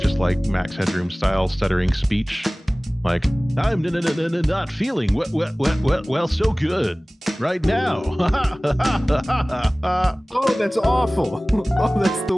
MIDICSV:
0, 0, Header, 1, 6, 480
1, 0, Start_track
1, 0, Tempo, 800000
1, 26, Time_signature, 4, 2, 24, 8
1, 7376, End_track
2, 0, Start_track
2, 0, Title_t, "Hollow-body jazz guitar"
2, 0, Program_c, 0, 26
2, 7229, Note_on_c, 0, 57, 80
2, 7233, Note_on_c, 0, 64, 78
2, 7238, Note_on_c, 0, 66, 80
2, 7239, Note_on_c, 0, 73, 90
2, 7374, Note_off_c, 0, 57, 0
2, 7376, Note_off_c, 0, 64, 0
2, 7376, Note_off_c, 0, 66, 0
2, 7376, Note_off_c, 0, 73, 0
2, 7376, End_track
3, 0, Start_track
3, 0, Title_t, "Reed electric piano"
3, 0, Program_c, 1, 4
3, 0, Control_c, 1, 64, 127
3, 0, Note_on_c, 1, 64, 63
3, 0, Note_on_c, 1, 73, 86
3, 27, Note_on_c, 1, 52, 52
3, 30, Note_on_c, 1, 58, 45
3, 32, Control_c, 1, 64, 0
3, 34, Note_on_c, 1, 61, 53
3, 143, Control_c, 1, 64, 127
3, 720, Note_off_c, 1, 73, 0
3, 723, Note_off_c, 1, 52, 0
3, 724, Note_off_c, 1, 58, 0
3, 726, Note_off_c, 1, 61, 0
3, 726, Note_off_c, 1, 64, 0
3, 1947, Note_on_c, 1, 50, 53
3, 1952, Note_on_c, 1, 57, 45
3, 1954, Control_c, 1, 64, 0
3, 1956, Note_on_c, 1, 61, 53
3, 2058, Control_c, 1, 64, 127
3, 2286, Note_off_c, 1, 50, 0
3, 2288, Note_off_c, 1, 57, 0
3, 2290, Note_off_c, 1, 61, 0
3, 3388, Note_on_c, 1, 55, 53
3, 3391, Note_on_c, 1, 57, 44
3, 3394, Control_c, 1, 64, 0
3, 3394, Note_on_c, 1, 63, 50
3, 3484, Control_c, 1, 64, 127
3, 3843, Note_off_c, 1, 55, 0
3, 3844, Note_off_c, 1, 57, 0
3, 3846, Note_off_c, 1, 63, 0
3, 3874, Control_c, 1, 64, 0
3, 3985, Control_c, 1, 64, 127
3, 4584, Note_on_c, 1, 67, 52
3, 4586, Note_on_c, 1, 57, 45
3, 4588, Note_on_c, 1, 62, 48
3, 4592, Note_on_c, 1, 66, 56
3, 5281, Note_off_c, 1, 67, 0
3, 5282, Note_off_c, 1, 57, 0
3, 5283, Note_off_c, 1, 62, 0
3, 5285, Note_off_c, 1, 66, 0
3, 5305, Note_on_c, 1, 55, 46
3, 5308, Note_on_c, 1, 59, 47
3, 5312, Note_on_c, 1, 61, 55
3, 5313, Control_c, 1, 64, 0
3, 5425, Control_c, 1, 64, 127
3, 5644, Note_off_c, 1, 55, 0
3, 5646, Note_off_c, 1, 59, 0
3, 5648, Note_off_c, 1, 61, 0
3, 5793, Control_c, 1, 64, 0
3, 5915, Control_c, 1, 64, 127
3, 6261, Note_on_c, 1, 73, 81
3, 6273, Note_on_c, 1, 64, 60
3, 6370, Note_off_c, 1, 73, 0
3, 6380, Note_off_c, 1, 64, 0
3, 6500, Note_on_c, 1, 76, 93
3, 6505, Note_on_c, 1, 52, 52
3, 6507, Note_on_c, 1, 66, 50
3, 6510, Note_on_c, 1, 61, 55
3, 6511, Note_on_c, 1, 67, 68
3, 6844, Note_off_c, 1, 52, 0
3, 6845, Note_off_c, 1, 66, 0
3, 6847, Note_off_c, 1, 61, 0
3, 7005, Note_off_c, 1, 76, 0
3, 7011, Note_off_c, 1, 67, 0
3, 7026, Note_on_c, 1, 77, 63
3, 7060, Note_on_c, 1, 78, 92
3, 7063, Note_off_c, 1, 77, 0
3, 7074, Note_on_c, 1, 69, 69
3, 7376, Note_off_c, 1, 69, 0
3, 7376, Note_off_c, 1, 78, 0
3, 7376, End_track
4, 0, Start_track
4, 0, Title_t, "Upright bass"
4, 0, Program_c, 2, 32
4, 31, Note_on_c, 2, 30, 100
4, 335, Note_off_c, 2, 30, 0
4, 748, Note_on_c, 2, 30, 86
4, 1349, Note_off_c, 2, 30, 0
4, 1613, Note_on_c, 2, 35, 77
4, 1687, Note_off_c, 2, 35, 0
4, 1717, Note_on_c, 2, 34, 76
4, 1903, Note_off_c, 2, 34, 0
4, 1950, Note_on_c, 2, 35, 95
4, 2254, Note_off_c, 2, 35, 0
4, 2669, Note_on_c, 2, 33, 67
4, 2858, Note_off_c, 2, 33, 0
4, 3156, Note_on_c, 2, 33, 75
4, 3342, Note_off_c, 2, 33, 0
4, 3397, Note_on_c, 2, 35, 92
4, 3508, Note_off_c, 2, 35, 0
4, 3535, Note_on_c, 2, 30, 75
4, 3608, Note_off_c, 2, 30, 0
4, 3784, Note_on_c, 2, 39, 79
4, 3853, Note_off_c, 2, 39, 0
4, 3870, Note_on_c, 2, 40, 99
4, 4174, Note_off_c, 2, 40, 0
4, 4588, Note_on_c, 2, 42, 85
4, 4777, Note_off_c, 2, 42, 0
4, 4835, Note_on_c, 2, 40, 84
4, 4947, Note_off_c, 2, 40, 0
4, 4977, Note_on_c, 2, 38, 77
4, 5050, Note_off_c, 2, 38, 0
4, 5221, Note_on_c, 2, 35, 91
4, 5292, Note_off_c, 2, 35, 0
4, 5315, Note_on_c, 2, 33, 87
4, 5427, Note_off_c, 2, 33, 0
4, 5456, Note_on_c, 2, 33, 76
4, 5529, Note_off_c, 2, 33, 0
4, 5556, Note_on_c, 2, 36, 87
4, 5667, Note_off_c, 2, 36, 0
4, 5702, Note_on_c, 2, 37, 76
4, 5772, Note_off_c, 2, 37, 0
4, 5793, Note_on_c, 2, 38, 98
4, 6096, Note_off_c, 2, 38, 0
4, 6511, Note_on_c, 2, 37, 83
4, 6699, Note_off_c, 2, 37, 0
4, 6998, Note_on_c, 2, 35, 96
4, 7183, Note_off_c, 2, 35, 0
4, 7376, End_track
5, 0, Start_track
5, 0, Title_t, "Muted upright bass strokes"
5, 421, Note_on_c, 9, 29, 45
5, 481, Note_off_c, 9, 29, 0
5, 2343, Note_on_c, 9, 29, 44
5, 2403, Note_off_c, 9, 29, 0
5, 4262, Note_on_c, 9, 29, 44
5, 4322, Note_off_c, 9, 29, 0
5, 6182, Note_on_c, 9, 29, 48
5, 6242, Note_off_c, 9, 29, 0
5, 7239, Note_on_c, 9, 29, 41
5, 7299, Note_off_c, 9, 29, 0
5, 7376, End_track
6, 0, Start_track
6, 0, Title_t, "Drums"
6, 21, Note_on_c, 9, 42, 71
6, 26, Note_on_c, 9, 36, 100
6, 81, Note_off_c, 9, 42, 0
6, 86, Note_off_c, 9, 36, 0
6, 179, Note_on_c, 9, 42, 35
6, 239, Note_off_c, 9, 42, 0
6, 264, Note_on_c, 9, 42, 59
6, 324, Note_off_c, 9, 42, 0
6, 407, Note_on_c, 9, 42, 42
6, 467, Note_off_c, 9, 42, 0
6, 490, Note_on_c, 9, 42, 83
6, 523, Note_on_c, 9, 39, 85
6, 527, Note_on_c, 9, 38, 107
6, 550, Note_off_c, 9, 42, 0
6, 583, Note_off_c, 9, 39, 0
6, 587, Note_off_c, 9, 38, 0
6, 742, Note_on_c, 9, 42, 55
6, 743, Note_on_c, 9, 36, 76
6, 802, Note_off_c, 9, 42, 0
6, 803, Note_off_c, 9, 36, 0
6, 879, Note_on_c, 9, 42, 41
6, 939, Note_off_c, 9, 42, 0
6, 982, Note_on_c, 9, 42, 64
6, 1042, Note_off_c, 9, 42, 0
6, 1131, Note_on_c, 9, 36, 90
6, 1191, Note_off_c, 9, 36, 0
6, 1224, Note_on_c, 9, 36, 80
6, 1225, Note_on_c, 9, 42, 67
6, 1284, Note_off_c, 9, 36, 0
6, 1285, Note_off_c, 9, 42, 0
6, 1359, Note_on_c, 9, 42, 41
6, 1387, Note_on_c, 9, 38, 32
6, 1419, Note_off_c, 9, 42, 0
6, 1447, Note_off_c, 9, 38, 0
6, 1460, Note_on_c, 9, 42, 71
6, 1472, Note_on_c, 9, 39, 75
6, 1476, Note_on_c, 9, 38, 105
6, 1520, Note_off_c, 9, 42, 0
6, 1532, Note_off_c, 9, 39, 0
6, 1536, Note_off_c, 9, 38, 0
6, 1605, Note_on_c, 9, 42, 31
6, 1609, Note_on_c, 9, 36, 84
6, 1665, Note_off_c, 9, 42, 0
6, 1669, Note_off_c, 9, 36, 0
6, 1702, Note_on_c, 9, 42, 58
6, 1762, Note_off_c, 9, 42, 0
6, 1853, Note_on_c, 9, 42, 38
6, 1913, Note_off_c, 9, 42, 0
6, 1941, Note_on_c, 9, 42, 71
6, 1946, Note_on_c, 9, 36, 113
6, 2001, Note_off_c, 9, 42, 0
6, 2006, Note_off_c, 9, 36, 0
6, 2098, Note_on_c, 9, 42, 35
6, 2158, Note_off_c, 9, 42, 0
6, 2182, Note_on_c, 9, 36, 72
6, 2182, Note_on_c, 9, 42, 58
6, 2242, Note_off_c, 9, 36, 0
6, 2243, Note_off_c, 9, 42, 0
6, 2327, Note_on_c, 9, 42, 38
6, 2387, Note_off_c, 9, 42, 0
6, 2410, Note_on_c, 9, 42, 77
6, 2443, Note_on_c, 9, 39, 89
6, 2447, Note_on_c, 9, 38, 106
6, 2470, Note_off_c, 9, 42, 0
6, 2503, Note_off_c, 9, 39, 0
6, 2507, Note_off_c, 9, 38, 0
6, 2572, Note_on_c, 9, 42, 29
6, 2632, Note_off_c, 9, 42, 0
6, 2663, Note_on_c, 9, 36, 86
6, 2663, Note_on_c, 9, 42, 53
6, 2723, Note_off_c, 9, 36, 0
6, 2723, Note_off_c, 9, 42, 0
6, 2799, Note_on_c, 9, 42, 38
6, 2859, Note_off_c, 9, 42, 0
6, 2904, Note_on_c, 9, 42, 68
6, 2964, Note_off_c, 9, 42, 0
6, 3051, Note_on_c, 9, 36, 97
6, 3051, Note_on_c, 9, 42, 33
6, 3111, Note_off_c, 9, 36, 0
6, 3111, Note_off_c, 9, 42, 0
6, 3147, Note_on_c, 9, 42, 65
6, 3207, Note_off_c, 9, 42, 0
6, 3280, Note_on_c, 9, 42, 42
6, 3340, Note_off_c, 9, 42, 0
6, 3382, Note_on_c, 9, 42, 69
6, 3394, Note_on_c, 9, 39, 74
6, 3398, Note_on_c, 9, 38, 98
6, 3442, Note_off_c, 9, 42, 0
6, 3454, Note_off_c, 9, 39, 0
6, 3458, Note_off_c, 9, 38, 0
6, 3530, Note_on_c, 9, 36, 83
6, 3530, Note_on_c, 9, 42, 32
6, 3590, Note_off_c, 9, 36, 0
6, 3590, Note_off_c, 9, 42, 0
6, 3624, Note_on_c, 9, 42, 53
6, 3684, Note_off_c, 9, 42, 0
6, 3774, Note_on_c, 9, 42, 40
6, 3834, Note_off_c, 9, 42, 0
6, 3862, Note_on_c, 9, 42, 71
6, 3866, Note_on_c, 9, 36, 113
6, 3922, Note_off_c, 9, 42, 0
6, 3926, Note_off_c, 9, 36, 0
6, 4018, Note_on_c, 9, 42, 36
6, 4078, Note_off_c, 9, 42, 0
6, 4102, Note_on_c, 9, 42, 62
6, 4162, Note_off_c, 9, 42, 0
6, 4247, Note_on_c, 9, 42, 37
6, 4307, Note_off_c, 9, 42, 0
6, 4328, Note_on_c, 9, 42, 86
6, 4361, Note_on_c, 9, 39, 88
6, 4365, Note_on_c, 9, 38, 109
6, 4388, Note_off_c, 9, 42, 0
6, 4421, Note_off_c, 9, 39, 0
6, 4425, Note_off_c, 9, 38, 0
6, 4490, Note_on_c, 9, 42, 32
6, 4550, Note_off_c, 9, 42, 0
6, 4582, Note_on_c, 9, 42, 57
6, 4583, Note_on_c, 9, 36, 84
6, 4642, Note_off_c, 9, 42, 0
6, 4643, Note_off_c, 9, 36, 0
6, 4719, Note_on_c, 9, 42, 39
6, 4779, Note_off_c, 9, 42, 0
6, 4822, Note_on_c, 9, 42, 62
6, 4882, Note_off_c, 9, 42, 0
6, 4971, Note_on_c, 9, 36, 87
6, 5031, Note_off_c, 9, 36, 0
6, 5064, Note_on_c, 9, 36, 81
6, 5067, Note_on_c, 9, 42, 68
6, 5124, Note_off_c, 9, 36, 0
6, 5127, Note_off_c, 9, 42, 0
6, 5201, Note_on_c, 9, 42, 40
6, 5261, Note_off_c, 9, 42, 0
6, 5301, Note_on_c, 9, 42, 69
6, 5313, Note_on_c, 9, 39, 76
6, 5317, Note_on_c, 9, 38, 93
6, 5361, Note_off_c, 9, 42, 0
6, 5373, Note_off_c, 9, 39, 0
6, 5377, Note_off_c, 9, 38, 0
6, 5448, Note_on_c, 9, 42, 33
6, 5450, Note_on_c, 9, 36, 92
6, 5508, Note_off_c, 9, 42, 0
6, 5510, Note_off_c, 9, 36, 0
6, 5542, Note_on_c, 9, 42, 54
6, 5602, Note_off_c, 9, 42, 0
6, 5694, Note_on_c, 9, 42, 38
6, 5754, Note_off_c, 9, 42, 0
6, 5781, Note_on_c, 9, 42, 75
6, 5787, Note_on_c, 9, 36, 110
6, 5841, Note_off_c, 9, 42, 0
6, 5847, Note_off_c, 9, 36, 0
6, 6024, Note_on_c, 9, 36, 76
6, 6026, Note_on_c, 9, 42, 60
6, 6084, Note_off_c, 9, 36, 0
6, 6086, Note_off_c, 9, 42, 0
6, 6169, Note_on_c, 9, 42, 41
6, 6229, Note_off_c, 9, 42, 0
6, 6253, Note_on_c, 9, 42, 81
6, 6285, Note_on_c, 9, 39, 88
6, 6290, Note_on_c, 9, 38, 112
6, 6313, Note_off_c, 9, 42, 0
6, 6345, Note_off_c, 9, 39, 0
6, 6350, Note_off_c, 9, 38, 0
6, 6506, Note_on_c, 9, 36, 85
6, 6506, Note_on_c, 9, 42, 52
6, 6566, Note_off_c, 9, 36, 0
6, 6566, Note_off_c, 9, 42, 0
6, 6643, Note_on_c, 9, 42, 41
6, 6703, Note_off_c, 9, 42, 0
6, 6746, Note_on_c, 9, 42, 67
6, 6806, Note_off_c, 9, 42, 0
6, 6893, Note_on_c, 9, 36, 94
6, 6893, Note_on_c, 9, 42, 32
6, 6953, Note_off_c, 9, 36, 0
6, 6953, Note_off_c, 9, 42, 0
6, 6988, Note_on_c, 9, 42, 66
6, 7048, Note_off_c, 9, 42, 0
6, 7122, Note_on_c, 9, 42, 44
6, 7182, Note_off_c, 9, 42, 0
6, 7223, Note_on_c, 9, 42, 77
6, 7234, Note_on_c, 9, 39, 77
6, 7238, Note_on_c, 9, 38, 92
6, 7283, Note_off_c, 9, 42, 0
6, 7294, Note_off_c, 9, 39, 0
6, 7298, Note_off_c, 9, 38, 0
6, 7376, End_track
0, 0, End_of_file